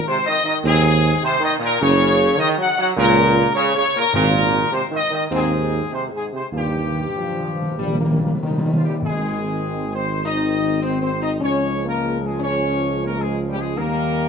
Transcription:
Already playing: G#2
0.06 C3 C5
0.26 D#3 D#5
0.44 D#3 D#5
0.64 D#2 G#2 G#3 C4 G#4
1.22 C3 C5
1.39 D#3
1.44 D#5
1.59 A#2
1.64 A#4
1.79 F#1 C#3 A#3 C#4 C#5
2.38 D#3 D#5
2.58 F#3 F#5
2.78 F#3 F#5
2.95 C#2 A#2 C#4 A#4
3.00 A#3
3.54 C#3 C#5
3.75 C#3 C#5
3.95 A#2 A#4
4.13 G#1 G#2 A#2 A#3 C4 A#4
4.71 C3 C5
4.90 D#3
4.94 D#5
5.10 D#3 D#5
5.30 D#2 G#2 A#3 C4
5.34 G#4
5.91 C3 C5
6.10 G#2
6.15 G#4
6.32 C3 C5
6.52 D#2 G2 D#3 A#3 F4 G4
6.68 D#3
6.76 D#3
6.84 D#3
6.92 D#3
7.00 D#3
7.09 D#3
7.16 D#3 F3
7.24 D#3
7.32 D#3
7.39 D#3
7.47 D#3
7.54 D#3
7.62 D#3
7.70 D#3
7.78 A#1 D#3 G3
7.86 D#3
7.95 D#3
8.01 D#3 A#3
8.11 D#3
8.18 D#3
8.23 D#3 A#3
8.35 D#3
8.43 D#3
8.51 D#3
8.58 D#3
8.66 D#3
8.74 D#3 F3 F4
8.81 D#3 G4
8.86 D#3 G3
9.02 G#1 G#2 D#3 G#3 C4 G#4
9.93 C4 C5
10.23 D#3 C4 D#4 D#5
10.82 D#3 C4 C5
11.02 C4 C5
11.22 D#4 D#5
11.40 C#2 F3 G#3 C#4 C#5
11.86 A#3 A#4
12.21 G#3 G#4
12.40 C#4 C#5
13.04 A#3 A#4
13.18 F3 G#3 G#4
13.49 G3 G4
13.59 G#3 G#4
13.77 D#2 D#3 G3 A#3 A#4

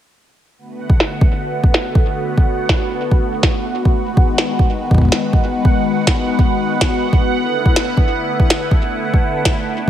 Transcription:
0.58 D3 A3 B3 F#4 B4 F#5
0.90 kick
1.00 snare
1.21 kick
1.64 kick
1.74 snare
1.95 kick
2.38 kick
2.69 kick, snare
3.11 kick
3.43 kick, snare
3.85 kick
3.96 D#3 G#3 B3
4.17 kick
4.38 snare
4.59 kick
4.91 kick
4.95 kick
4.98 kick
5.02 kick
5.05 kick
5.09 kick, snare
5.33 kick
5.65 kick
6.07 kick, snare
6.39 kick
6.81 kick, snare
7.13 kick
7.34 D3 A3 E4
7.66 kick
7.76 snare
7.97 kick
8.40 kick
8.50 snare
8.71 kick
9.14 kick
9.45 kick, snare

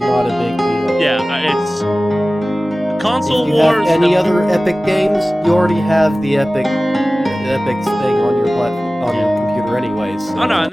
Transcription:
0.00 F2 G#4
0.29 F3 F4
0.59 G#4
0.88 C5
1.19 F2 A#4
1.48 F#2 G#4
1.80 G#2 D#4
2.10 D#3
2.41 C4
2.71 D#4
3.01 F#2
3.32 F2
3.62 D#2 A#4
3.93 D#3
4.24 G#3
4.55 F#4
4.84 D#3
5.15 F#4
5.44 G#2 A#4
5.75 D#3
6.35 D#4
6.64 D#3 C4
6.95 C#4
7.25 G#2 A#4
7.56 F3
7.86 G#4
8.16 C4
8.45 F3 F4
8.77 C4
9.06 G#2 D#4
9.36 D#3
9.67 C4
9.97 C4
10.27 F#2
10.57 F2

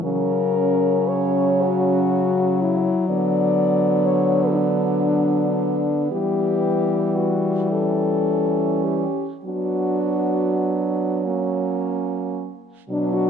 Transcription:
0.02 C#3 F#3 C#4 A#4
1.08 C#5
1.62 F#4
2.62 E4
3.08 D3 B3 D5
4.06 C#5
4.54 D4
6.11 E3 G3 G4
7.16 F#4
7.70 C#4 A4
8.85 G4
9.44 F#3 B3 D4 F#4
11.25 A#3 C#4
12.89 B2 F#3 D4
13.14 F#4

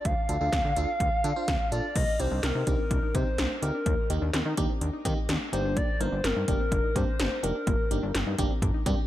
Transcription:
0.05 D2 F5, kick, closed hi-hat
0.29 D2 D4 F4 A4, closed hi-hat
0.41 D2 D4 F4 A4
0.52 D2, kick, snare, closed hi-hat
0.65 D3
0.76 D2 D4 F4 A4, closed hi-hat
1.00 D2, kick, closed hi-hat
1.24 D3 D4 F4 A4, closed hi-hat
1.36 D4 F4 C5
1.48 D2, kick, snare, closed hi-hat
1.72 A#1 D4 F4 A4 D5, closed hi-hat
1.96 C2 A#3 D#5, kick, closed hi-hat, crash
2.19 C2 C4 D#4 G4 C5, closed hi-hat
2.31 C2 D4
2.43 C2 C4 A#4, snare, closed hi-hat
2.55 C3 D#4
2.67 C2 C4 D4 D#4 G4 A#4, kick, closed hi-hat
2.79 C4
2.91 C2 D4, kick, closed hi-hat
3.03 D#4
3.15 C3 C4 D#4 G4 C5, kick, closed hi-hat
3.38 C2 D4, snare, closed hi-hat
3.62 D2 C4 D#4 G4 A#4, closed hi-hat
3.74 D4
3.86 D#2 A#3, kick, closed hi-hat
4.10 D#2 A#3 D#4 G4, closed hi-hat
4.22 D#2 D4
4.33 D#2 C4, snare, closed hi-hat
4.45 D#3 D#4
4.57 D#2 A#3 D4 D#4 G4, kick, closed hi-hat
4.69 C4
4.81 D#2 D4, closed hi-hat
4.93 D#4
5.05 D#3 A#3 C4 D#4 G4, kick, closed hi-hat
5.29 D#2 D4, snare, closed hi-hat
5.53 G1 A#3 D4 D#4 G4 C5, closed hi-hat
5.65 D4
5.76 A#3 D5, kick, closed hi-hat
6.00 G1 A#3 D4 D#4 A#4 C5, closed hi-hat
6.12 G1 D4
6.24 G1 C4 A#4, snare, closed hi-hat
6.36 G2 D#4
6.48 G1 A#3 D4 G4 A#4, kick, closed hi-hat
6.60 C4
6.72 G1 D4, kick, closed hi-hat
6.84 D#4
6.95 G2 A#3 C4 D4 G4 C5, kick, closed hi-hat
7.20 G1 D4, snare, closed hi-hat
7.43 F1 A#3 D4 D#4 G4 A#4, closed hi-hat
7.55 D4
7.67 G1 A#3, kick, closed hi-hat
7.91 G1 A#3 D4 D#4 G4, closed hi-hat
8.03 G1 D4
8.15 G1 C4, snare, closed hi-hat
8.26 G2 D#4
8.38 G1 A#3 D4 G4, kick, closed hi-hat
8.50 C4
8.62 G1 D4, kick, closed hi-hat
8.74 D#4
8.86 G2 A#3 C4 D4 G4, kick, closed hi-hat

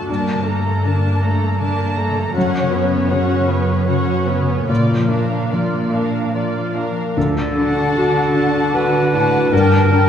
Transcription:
Already playing: A2 D3 F#3 D4 F#4
0.07 G2 A#3 D4 A#4 A5
0.33 D3
0.46 A3 A#3 A4 A#5
0.59 A#3
0.84 D3 A#3 D4 A#4 A5
1.22 A3 A#3 A4 A#5
1.35 A#3
1.59 D3 A#3 D4 A#4 A5
1.84 A#3
1.97 A3 A#3 A4 A#5
2.10 D3
2.34 F#2 C#4 F#4 C#5 F#5
2.60 C#3
2.73 B3 C#4 B4 C#5
2.84 B3
3.10 C#3 C#4 F#4 C#5 F#5
3.36 B4
3.49 B3 C#4 B4 C#5
3.62 B3
3.88 C#3 C#4 F#4 C#5 F#5
4.14 B3
4.27 B3 C#4 B4 C#5
4.41 C#3
4.69 A#2 A#3 F4 D5
4.96 F3
5.11 D4 A#4 F5
5.24 D4
5.51 F3 A#3 F4 D5
5.79 A#4
5.93 D4 A#4 F5
6.07 D4
6.34 F3 A#3 F4 D5
6.61 D4
6.75 D4 A#4 F5
6.89 F3
7.16 D2 D3 A4
7.43 D4
7.56 D4 F#4 F#5 A5
7.69 A5
7.95 D3 D4 F#4
8.21 F#4
8.33 D4 F#4 F#5 A5
8.74 D3 F#4 B4
9.00 D4
9.12 A2 D4 F#4 F#5 A5
9.52 G2 D4 A#4 G5 A5
9.79 D4
9.89 D4 A#4 G5 A5
10.06 A#4

